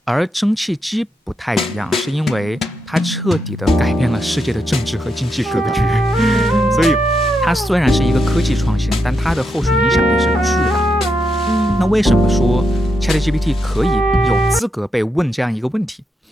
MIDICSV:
0, 0, Header, 1, 5, 480
1, 0, Start_track
1, 0, Key_signature, -3, "major"
1, 0, Tempo, 1048951
1, 1676, Time_signature, 4, 2, 24, 8
1, 4078, Tempo, 1041667
1, 6695, End_track
2, 0, Start_track
2, 0, Title_t, "Trumpet"
2, 0, Program_c, 0, 56
2, 2494, Note_on_c, 0, 67, 67
2, 2808, Note_on_c, 0, 70, 68
2, 2814, Note_off_c, 0, 67, 0
2, 2973, Note_on_c, 0, 72, 65
2, 2980, Note_off_c, 0, 70, 0
2, 3126, Note_off_c, 0, 72, 0
2, 3131, Note_on_c, 0, 74, 75
2, 3505, Note_off_c, 0, 74, 0
2, 4424, Note_on_c, 0, 70, 83
2, 4744, Note_on_c, 0, 66, 70
2, 4751, Note_off_c, 0, 70, 0
2, 4904, Note_on_c, 0, 68, 72
2, 4911, Note_off_c, 0, 66, 0
2, 5063, Note_on_c, 0, 65, 60
2, 5070, Note_off_c, 0, 68, 0
2, 5451, Note_off_c, 0, 65, 0
2, 6342, Note_on_c, 0, 67, 75
2, 6671, Note_on_c, 0, 70, 67
2, 6678, Note_off_c, 0, 67, 0
2, 6695, Note_off_c, 0, 70, 0
2, 6695, End_track
3, 0, Start_track
3, 0, Title_t, "Grand piano"
3, 0, Program_c, 1, 0
3, 1675, Note_on_c, 1, 53, 43
3, 1676, Note_on_c, 1, 58, 40
3, 1680, Note_on_c, 1, 62, 39
3, 1681, Note_on_c, 1, 63, 40
3, 1682, Note_on_c, 1, 67, 48
3, 1766, Control_c, 1, 64, 127
3, 3598, Note_off_c, 1, 63, 0
3, 3598, Note_on_c, 1, 55, 40
3, 3599, Note_off_c, 1, 67, 0
3, 3600, Note_off_c, 1, 53, 0
3, 3600, Note_off_c, 1, 58, 0
3, 3602, Note_off_c, 1, 62, 0
3, 3602, Note_on_c, 1, 60, 35
3, 3605, Note_on_c, 1, 63, 40
3, 3605, Note_on_c, 1, 67, 46
3, 3606, Control_c, 1, 64, 0
3, 3680, Control_c, 1, 64, 127
3, 4539, Note_on_c, 1, 54, 45
3, 4552, Note_on_c, 1, 58, 40
3, 4556, Note_off_c, 1, 60, 0
3, 4559, Note_off_c, 1, 55, 0
3, 4563, Note_off_c, 1, 63, 0
3, 4563, Note_off_c, 1, 67, 0
3, 4563, Note_on_c, 1, 60, 38
3, 4566, Control_c, 1, 64, 0
3, 4578, Note_on_c, 1, 62, 39
3, 4589, Note_on_c, 1, 77, 50
3, 4661, Control_c, 1, 64, 127
3, 5512, Note_off_c, 1, 54, 0
3, 5518, Note_off_c, 1, 58, 0
3, 5522, Note_off_c, 1, 62, 0
3, 5523, Note_off_c, 1, 60, 0
3, 5524, Note_on_c, 1, 53, 50
3, 5525, Note_on_c, 1, 55, 44
3, 5527, Note_on_c, 1, 58, 47
3, 5528, Control_c, 1, 64, 0
3, 5529, Note_on_c, 1, 62, 45
3, 5531, Note_on_c, 1, 65, 54
3, 5536, Note_off_c, 1, 77, 0
3, 5615, Control_c, 1, 64, 127
3, 6695, Note_off_c, 1, 53, 0
3, 6695, Note_off_c, 1, 55, 0
3, 6695, Note_off_c, 1, 58, 0
3, 6695, Note_off_c, 1, 62, 0
3, 6695, Note_off_c, 1, 65, 0
3, 6695, End_track
4, 0, Start_track
4, 0, Title_t, "Upright bass"
4, 0, Program_c, 2, 32
4, 1681, Note_on_c, 2, 39, 67
4, 2623, Note_off_c, 2, 39, 0
4, 2640, Note_on_c, 2, 34, 72
4, 3582, Note_off_c, 2, 34, 0
4, 3603, Note_on_c, 2, 33, 67
4, 4223, Note_off_c, 2, 33, 0
4, 4249, Note_on_c, 2, 39, 50
4, 4394, Note_off_c, 2, 39, 0
4, 4403, Note_on_c, 2, 36, 54
4, 4551, Note_off_c, 2, 36, 0
4, 4560, Note_on_c, 2, 38, 66
4, 5339, Note_off_c, 2, 38, 0
4, 5358, Note_on_c, 2, 32, 55
4, 5511, Note_off_c, 2, 32, 0
4, 5526, Note_on_c, 2, 31, 69
4, 6463, Note_off_c, 2, 31, 0
4, 6485, Note_on_c, 2, 34, 73
4, 6695, Note_off_c, 2, 34, 0
4, 6695, End_track
5, 0, Start_track
5, 0, Title_t, "Drums"
5, 718, Note_on_c, 9, 38, 58
5, 763, Note_off_c, 9, 38, 0
5, 880, Note_on_c, 9, 38, 61
5, 926, Note_off_c, 9, 38, 0
5, 1038, Note_on_c, 9, 48, 63
5, 1084, Note_off_c, 9, 48, 0
5, 1196, Note_on_c, 9, 48, 69
5, 1241, Note_off_c, 9, 48, 0
5, 1355, Note_on_c, 9, 47, 64
5, 1400, Note_off_c, 9, 47, 0
5, 1514, Note_on_c, 9, 43, 71
5, 1560, Note_off_c, 9, 43, 0
5, 1678, Note_on_c, 9, 25, 32
5, 1678, Note_on_c, 9, 38, 24
5, 1724, Note_off_c, 9, 38, 0
5, 2162, Note_off_c, 9, 25, 0
5, 2162, Note_on_c, 9, 25, 31
5, 2162, Note_on_c, 9, 38, 37
5, 2162, Note_on_c, 9, 44, 43
5, 2208, Note_off_c, 9, 38, 0
5, 2208, Note_off_c, 9, 44, 0
5, 2641, Note_off_c, 9, 25, 0
5, 2641, Note_on_c, 9, 25, 32
5, 3122, Note_off_c, 9, 25, 0
5, 3122, Note_on_c, 9, 25, 33
5, 3122, Note_on_c, 9, 38, 40
5, 3122, Note_on_c, 9, 44, 54
5, 3167, Note_off_c, 9, 38, 0
5, 3167, Note_off_c, 9, 44, 0
5, 3603, Note_off_c, 9, 25, 0
5, 3603, Note_on_c, 9, 25, 34
5, 3603, Note_on_c, 9, 38, 22
5, 3649, Note_off_c, 9, 38, 0
5, 4079, Note_off_c, 9, 25, 0
5, 4079, Note_on_c, 9, 25, 36
5, 4079, Note_on_c, 9, 38, 40
5, 4079, Note_on_c, 9, 44, 41
5, 4125, Note_off_c, 9, 38, 0
5, 4125, Note_off_c, 9, 44, 0
5, 4564, Note_off_c, 9, 25, 0
5, 4564, Note_on_c, 9, 25, 33
5, 5044, Note_off_c, 9, 25, 0
5, 5044, Note_on_c, 9, 25, 31
5, 5044, Note_on_c, 9, 38, 39
5, 5044, Note_on_c, 9, 44, 43
5, 5090, Note_off_c, 9, 38, 0
5, 5090, Note_off_c, 9, 44, 0
5, 5527, Note_off_c, 9, 25, 0
5, 5527, Note_on_c, 9, 25, 28
5, 6004, Note_off_c, 9, 25, 0
5, 6004, Note_on_c, 9, 25, 35
5, 6004, Note_on_c, 9, 38, 36
5, 6004, Note_on_c, 9, 44, 45
5, 6050, Note_off_c, 9, 38, 0
5, 6050, Note_off_c, 9, 44, 0
5, 6481, Note_off_c, 9, 25, 0
5, 6481, Note_on_c, 9, 25, 27
5, 6695, Note_off_c, 9, 25, 0
5, 6695, End_track
0, 0, End_of_file